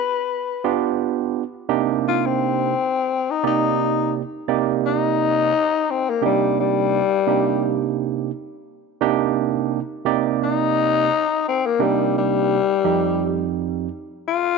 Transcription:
Already playing: B4
0.64 B3 D4 F4 G4
1.69 C3 A#3 D4 D#4 G4
2.08 F4
2.26 C4
3.31 D#4
3.43 C3 A#3 D#4 G4 D5
4.48 C3 A#3 D#4 G4 D5
4.86 D#4
5.90 C4
6.10 A#3
6.22 C3 G3 A#3 D4 D#4 G4
6.59 G3
7.27 C3 A#3 D4 D#4 G4
9.01 C3 A#3 D4 D#4 G4
10.05 C3 A#3 D#4 G4 D5
10.43 D#4
11.48 C4
11.66 A#3
11.79 C3 G3 A#3 D4 D#4 G4
12.18 G3
12.84 F2 F3 C4 D#4 G4
14.28 F4

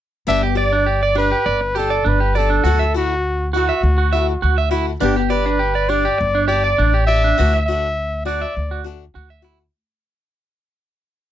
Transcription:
0.27 G1 B3 D4 G4 E5
0.43 G4
0.55 G4 D5
0.73 D4
0.86 G4
1.03 D5
1.15 D4 G4 B4
1.32 G4
1.46 G1 D5
1.61 muted clean electric guitar stroke
1.75 D4 G4 A4
1.90 D5
2.04 G1 D4 B4
2.20 G4
2.35 D4 G4 A4 D5
2.50 D4
2.64 D2 F#3 A3 E4 F#4
2.79 E5
2.94 A3 E4 F#4
3.53 A3 E4 F#4
3.69 E5
3.83 D2
3.98 F#4
4.13 E4 F#4 E5
4.17 A3
4.42 D2 F#4
4.58 E5
4.71 A3 E4 F#4
5.00 G1 B3 D4 G4
5.16 G4
5.30 D4 G4 B4 D5
5.46 D4
5.59 G4
5.75 D5
5.89 D4 G4 D5
6.05 G4
6.18 G1, muted clean electric guitar stroke
6.35 D4
6.48 G4 D5
6.53 D4
6.64 D5
6.78 A1 D4
6.94 G4
7.07 G4 D5 E5
7.12 D4
7.24 D4
7.38 D2 E3 A3 D4 F#4
7.54 E5
7.66 D4 F#4 E5
7.72 A3
8.25 D4 F#4 D5
8.41 E5
8.57 D2
8.71 F#4
8.84 A3 D4 F#4
9.15 D2 F#4
9.30 E5
9.42 A3 E4 F#4, muted steel-string acoustic guitar stroke

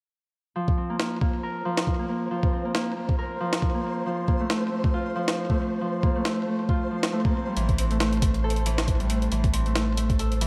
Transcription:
0.56 F3 C5
0.68 kick
0.78 C4
0.90 A#3
0.99 A#3, snare
1.21 A#3, kick
1.43 A#4
1.65 F3
1.77 snare
1.87 kick
1.99 A#3
2.09 A#3
2.31 F3
2.43 kick
2.53 C4
2.65 A#3
2.75 A#3, snare
2.97 A#3
3.09 kick
3.19 A#4
3.40 F3
3.53 snare
3.62 kick
3.75 A#3
3.84 A#3
4.06 F3
4.28 A#3, kick
4.40 A3
4.50 A3, snare
4.72 A3
4.84 kick
4.94 F4
5.16 F3
5.28 snare
5.50 A3, kick
5.59 A3
5.81 F3
6.03 A#3, kick
6.15 A3
6.25 A3, snare
6.47 A3
6.69 F4, kick
6.91 F3
7.03 snare
7.13 A3
7.25 A#3, kick
7.35 C4
7.47 G3
7.57 A1 E3, closed hi-hat
7.69 kick, closed hi-hat
7.78 C4, closed hi-hat
7.91 A3, closed hi-hat
8.00 A3, snare, closed hi-hat
8.13 closed hi-hat
8.22 A3, kick, closed hi-hat
8.34 closed hi-hat
8.44 A4
8.50 closed hi-hat
8.56 closed hi-hat
8.66 E3, closed hi-hat
8.78 snare, closed hi-hat
8.88 kick, closed hi-hat
9.00 G3, closed hi-hat
9.10 A3, closed hi-hat
9.22 closed hi-hat
9.32 A1 E3, closed hi-hat
9.44 kick, closed hi-hat
9.54 C4, closed hi-hat
9.66 A3, closed hi-hat
9.76 A3, snare, closed hi-hat
9.97 A3, closed hi-hat
10.10 kick, closed hi-hat
10.19 A4, closed hi-hat
10.32 closed hi-hat
10.41 E3, closed hi-hat

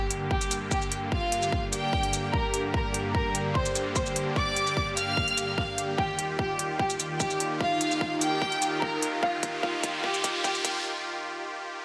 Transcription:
Already playing: G2 D3 A#3 G4 G5
0.11 D5, closed hi-hat
0.31 G4 G5, kick
0.41 closed hi-hat, shaker
0.51 closed hi-hat, shaker
0.71 G4 G5, kick, shaker
0.82 shaker
0.92 closed hi-hat
1.08 F4 F5 G5, kick
1.32 closed hi-hat
1.42 shaker
1.52 kick
1.73 G4 G5, closed hi-hat, shaker
1.93 kick
2.03 closed hi-hat
2.13 closed hi-hat, shaker
2.33 A#4 A#5, kick
2.54 closed hi-hat
2.74 A#4 A#5, kick
2.94 closed hi-hat
3.15 A#4 A#5, kick
3.35 closed hi-hat
3.55 C5 C6, kick
3.65 closed hi-hat, shaker
3.75 closed hi-hat, shaker
3.96 C5 C6, kick, shaker
4.06 shaker
4.16 closed hi-hat
4.36 D5 D6, kick
4.56 closed hi-hat
4.67 shaker
4.77 kick
4.97 F5 F6, closed hi-hat, shaker
5.17 kick
5.28 closed hi-hat
5.38 closed hi-hat, shaker
5.58 F5 F6, kick
5.78 closed hi-hat
5.98 D#2 D#3 D#4 F4 G4 G5, kick, riser
6.18 F5, closed hi-hat
6.39 G4 G5, kick
6.59 A#4, closed hi-hat
6.79 G4 G5, kick
6.90 closed hi-hat, shaker
7.00 closed hi-hat, shaker
7.20 G4 G5, kick, shaker
7.30 shaker
7.40 closed hi-hat
7.60 F4 F5, kick
7.81 closed hi-hat
7.91 shaker
8.01 kick
8.21 G4 G5, closed hi-hat, shaker
8.42 kick
8.52 closed hi-hat
8.62 closed hi-hat, shaker
8.82 A#4 A#5, kick
9.02 closed hi-hat
9.23 F4 F5, kick
9.43 kick, closed hi-hat
9.63 F4 F5, kick
9.83 kick, closed hi-hat
10.04 G4 G5, kick
10.14 closed hi-hat, shaker
10.24 kick, closed hi-hat, shaker
10.44 G4 G5, kick, shaker
10.55 shaker
10.65 kick, closed hi-hat

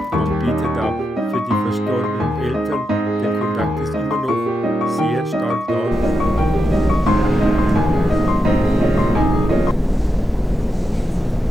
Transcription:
Already playing: B5
0.12 D#2 G3 C#6
0.30 G4
0.47 G3 C#4 D#4 D#5
0.64 C#6
0.82 A#2 G5
0.99 G4
1.16 G3 C#4 D#4 D#5
1.33 C#6
1.51 G#2 C4 C6
1.68 G#4
1.86 G#3 C4 D#4 D#5
2.04 C6
2.20 D#2 G#5
2.37 G#4
2.54 G#3 C4 D#4 D#5
2.72 C6
2.89 G#2 C4 D#5
3.06 G#4
3.24 G#3 C4 D#4 D#5
3.41 C6
3.59 D#2 G#5
3.76 G#4
3.94 G#3 C4 D#4 D#5
4.11 C6
4.28 A#2 C#6
4.46 G4
4.63 G3 C#4 D#4 D#5
4.81 C#6
4.98 D#3 G5
5.15 G4
5.32 G3 C#4 D#4 D#5
5.50 C#6
5.68 A#2 D#5
5.86 G4
6.02 G3 C#4 D#4 D#5
6.20 C#6
6.37 D#3 G5
6.54 G4
6.72 G3 C#4 D#4 D#5
6.90 C#6
7.06 G#2 C4 C6
7.24 G#4
7.40 G#3 C4 D#4 D#5
7.58 C6
7.75 D#2 G#5
7.93 G#4
8.10 G#3 C4 D#4 D#5
8.28 C6
8.45 G#2 C4 D#5
8.63 G#4
8.80 A#2 C#4 D#5
8.97 C6
9.15 C3 D#4 G#5
9.32 G#4
9.49 A#2 C#4 D#5
9.67 C6

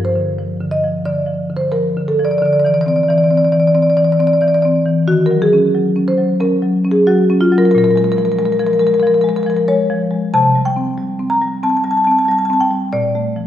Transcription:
Already playing: G2 F3
0.05 C5
0.16 D3
0.38 F3
0.61 D3
0.71 D#5
0.84 F3
1.05 D3 D5
1.26 F3
1.50 D3
1.57 C5
1.72 F3 A#4
1.97 D3
2.08 A4
2.19 F3
2.25 D5
2.31 D5
2.38 D3 D5
2.46 D5
2.53 D5
2.60 D5
2.65 E3 D5
2.74 D5
2.81 D5
2.86 C4 D5
2.96 D5
3.03 D5
3.08 E3 D5
3.18 D5
3.24 D5
3.31 C4 D5
3.37 D5
3.45 D5
3.52 E3 D5
3.60 D5
3.67 D5
3.74 C4 D5
3.82 D5
3.90 D5
3.97 E3 D5
4.04 D5
4.12 D5
4.19 C4 D5
4.27 D5
4.33 D5
4.41 E3 D5
4.48 D5
4.54 D5
4.62 C4 D5
4.86 E3
5.08 D#3 F#4
5.26 A#4
5.31 F#3
5.42 G#4
5.53 C#4
5.75 F#3
5.96 C#4
6.08 C5
6.18 F#3
6.40 C#4 A#4
6.62 F#3
6.85 C#4
6.91 G#4
7.07 F#3 F#4
7.30 C#4
7.41 F4
7.52 F#3
7.58 A#4
7.65 A#4
7.71 A#2 A#4
7.78 A#4
7.84 A#4
7.91 A#4
7.96 G#3 A#4
8.04 A#4
8.12 A#4
8.17 F3 A#4
8.25 A#4
8.32 A#4
8.39 G#3 A#4
8.45 A#4
8.52 A#4
8.59 F3 A#4
8.66 A#4
8.73 A#4
8.79 G#3 A#4
8.87 A#4
8.94 A#4
9.00 F3 A#4
9.07 A#4
9.14 A#4
9.21 G#3 A#4
9.29 A#4
9.36 A#4
9.43 F3 A#4
9.50 A#4
9.57 A#4
9.68 G#3 C#5
9.90 F3
10.11 G#3
10.34 C3 A5
10.55 G3
10.65 G5
10.76 C4
10.98 G3
11.19 C4
11.30 A#5
11.42 G3
11.63 C4 A5
11.70 A5
11.77 A5
11.84 G3 A5
11.91 A5
11.97 A5
12.04 C4 A5
12.11 A5
12.19 A5
12.25 G3 A5
12.31 A5
12.38 A5
12.45 A5
12.50 C4 A5
12.61 G5
12.71 G3
12.93 A#2 D5
13.15 A3
13.36 F3

